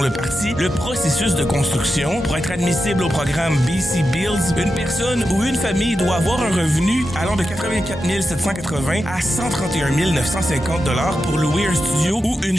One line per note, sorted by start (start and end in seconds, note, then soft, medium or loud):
0.00 2.66 F3 medium
0.00 0.95 A#3 soft
0.00 2.59 A#3 medium
0.00 2.58 C#4 medium
0.00 0.13 F4 soft
0.00 1.36 C#5 soft
0.00 0.52 F5 medium
0.00 0.54 F5 medium
0.14 0.86 F1 medium
0.14 0.86 F2 medium
0.14 0.23 A#3 medium
0.14 0.54 F4 soft
0.14 0.22 A#4 medium
0.14 0.22 C#5 soft
0.34 0.74 A#4 soft
0.53 0.64 A#3 soft
0.53 1.16 F4 soft
0.53 0.63 A#4 soft
0.53 0.63 C#5 soft
0.53 0.93 D#5 medium
0.57 0.96 D#5 medium
0.75 1.98 A#4 soft
0.93 1.68 F1 medium
0.93 1.68 F2 medium
0.93 1.26 A#3 medium
0.93 1.04 A#3 medium
0.93 1.57 A#3 medium
0.93 1.04 A#4 medium
0.93 1.14 C#5 medium
0.93 1.25 C#5 medium
0.93 1.34 F6 medium
0.98 1.06 C#5 soft
0.98 1.17 C#5 medium
1.13 1.36 F5 medium
1.17 1.78 F4 soft
1.17 1.37 F5 medium
1.35 1.44 A#3 medium
1.35 1.45 A#4 soft
1.35 2.66 C#5 soft
1.35 1.47 C#5 soft
1.35 1.78 D#5 medium
1.35 1.79 D#5 medium
1.58 3.25 A#3 soft
1.77 2.53 F1 medium
1.77 2.52 F2 medium
1.77 1.88 A#3 medium
1.77 2.20 F4 medium
1.77 1.87 A#4 medium
1.77 1.88 C#5 medium
1.77 2.34 F5 medium
1.77 2.63 F5 medium
2.00 2.41 A#4 soft
2.20 2.29 A#3 soft
2.20 2.66 F4 soft
2.20 2.28 A#4 soft
2.20 2.28 C#5 soft
2.42 3.67 A#4 soft
2.62 3.37 E1 medium
2.62 3.36 E2 medium
2.62 4.30 E3 soft
2.62 5.82 A#3 medium
2.62 2.94 A#3 medium
2.62 2.71 A#3 soft
2.62 5.82 C4 medium
2.62 2.72 G4 medium
2.62 2.70 C5 medium
2.62 2.94 C5 soft
2.62 3.47 G5 medium
2.62 3.03 E6 medium
2.84 3.46 C4 soft
3.04 3.13 A#3 soft
3.04 3.13 G4 soft
3.04 3.12 C5 soft
3.04 4.72 C5 soft
3.26 4.94 A#3 soft
3.45 4.21 E1 medium
3.45 4.21 E2 medium
3.45 3.55 A#3 medium
3.45 3.89 C4 soft
3.45 3.55 G4 medium
3.45 3.55 C5 soft
3.45 4.32 G#5 medium
3.69 4.09 A#4 soft
3.88 3.96 A#3 soft
3.88 4.52 C4 medium
3.88 3.96 G4 soft
3.88 3.98 C5 medium
4.10 5.35 A#4 soft
4.30 5.06 E1 medium
4.30 5.06 E2 medium
4.30 6.01 E3 medium
4.30 4.38 A#3 medium
4.30 4.63 A#3 medium
4.30 4.38 G4 medium
4.30 4.63 C5 medium
4.30 4.40 C5 medium
4.30 5.15 G5 medium
4.30 5.14 G5 medium
4.30 4.71 E6 medium
4.53 5.15 C4 soft
4.73 4.82 A#3 soft
4.73 4.81 G4 medium
4.73 6.38 C5 soft
4.73 4.83 C5 soft
5.14 5.88 E1 medium
5.14 5.88 E2 medium
5.14 5.22 A#3 soft
5.14 5.55 C4 medium
5.14 5.22 G4 medium
5.14 5.24 C5 medium
5.14 6.00 G5 medium
5.14 5.96 G5 medium
5.36 5.77 A#4 soft
5.56 5.66 A#3 soft
5.56 6.58 C4 soft
5.56 5.66 G4 soft
5.56 5.67 C5 medium
5.78 6.01 A#4 soft
5.98 6.70 F1 medium
5.98 6.69 F2 medium
5.98 7.16 F2 medium
5.98 9.88 F3 medium
5.98 9.20 G#3 medium
5.98 6.28 G#3 medium
5.98 6.06 C4 medium
5.98 9.19 C4 medium
5.98 6.06 F4 medium
5.98 6.06 C5 soft
5.98 6.28 C5 medium
5.98 6.79 G#5 medium
5.98 6.81 G#5 medium
5.98 6.36 F6 medium
6.18 6.79 F4 soft
6.39 6.47 C4 soft
6.39 6.47 F4 soft
6.39 6.98 C5 soft
6.39 6.48 C5 soft
6.59 7.59 C4 soft
6.79 7.51 F1 medium
6.79 7.51 F2 medium
6.79 6.88 C4 medium
6.79 6.87 F4 medium
6.79 7.19 F4 soft
6.79 6.89 C5 soft
6.79 7.00 C6 medium
6.79 6.99 C6 medium
6.98 7.39 C5 soft
6.98 7.19 C#6 medium
6.98 7.20 C#6 medium
7.18 7.28 C4 soft
7.18 7.28 F4 soft
7.18 7.80 F4 soft
7.18 7.41 C6 medium
7.18 7.40 C6 medium
7.23 7.31 C5 soft
7.39 8.00 C5 soft
7.39 7.59 G#5 medium
7.39 7.60 G#5 medium
7.57 8.33 F1 medium
7.57 8.32 F2 medium
7.57 8.21 C4 soft
7.57 7.69 C4 soft
7.57 7.69 F4 medium
7.57 7.89 C5 medium
7.57 8.00 A#5 medium
7.57 7.99 F6 medium
7.62 7.91 G#3 medium
7.62 7.72 C5 soft
7.81 8.41 F4 soft
7.98 8.62 C5 soft
7.98 8.40 G#5 medium
7.98 8.41 G#5 medium
8.02 8.10 C4 medium
8.02 8.10 F4 medium
8.02 8.12 C5 soft
8.22 9.43 C4 soft
8.42 9.14 F1 medium
8.42 9.14 F2 medium
8.42 8.52 C4 medium
8.42 8.82 F4 soft
8.42 8.51 F4 medium
8.42 8.51 C5 soft
8.63 9.02 C5 soft
8.83 8.91 C4 soft
8.83 8.92 F4 soft
8.83 9.62 F4 soft
8.83 8.93 C5 medium
9.04 10.23 C5 soft
9.21 12.10 D#2 medium
9.21 10.83 D#3 medium
9.21 12.10 F3 medium
9.21 10.00 C4 medium
9.21 12.10 C4 medium
9.21 9.61 F4 medium
9.21 12.10 C5 medium
9.21 10.00 C5 medium
9.21 10.39 A5 medium
9.21 12.10 F6 medium
9.25 12.10 F3 medium
9.45 10.03 C4 soft
9.64 10.84 D#4 medium
9.64 11.24 F4 soft
9.84 11.44 A3 soft
10.04 10.82 C4 medium
10.04 10.43 C4 soft
10.04 10.44 D#5 soft
10.24 10.63 C5 soft
10.42 11.04 C4 soft
10.42 12.10 C5 medium
10.42 10.85 A#5 medium
10.42 10.83 A#5 medium
10.65 11.83 C5 soft
10.83 12.10 D#3 medium
10.83 11.25 A3 medium
10.83 12.10 F4 medium
10.83 12.06 C6 medium
10.83 12.05 C6 medium
11.05 11.64 C4 soft
11.25 11.65 A#3 medium
11.45 12.10 A3 soft
11.65 12.04 C4 soft
11.65 12.10 C4 medium
11.85 12.10 C5 medium
12.05 12.10 C4 soft
12.05 12.10 F5 medium
12.05 12.10 F6 medium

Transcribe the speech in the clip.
le parti, le processus de construction. Pour être admissible au programme BC Builds, une personne ou une famille doit avoir un revenu allant de 84 780 à 131 950 dollars pour louer un studio ou une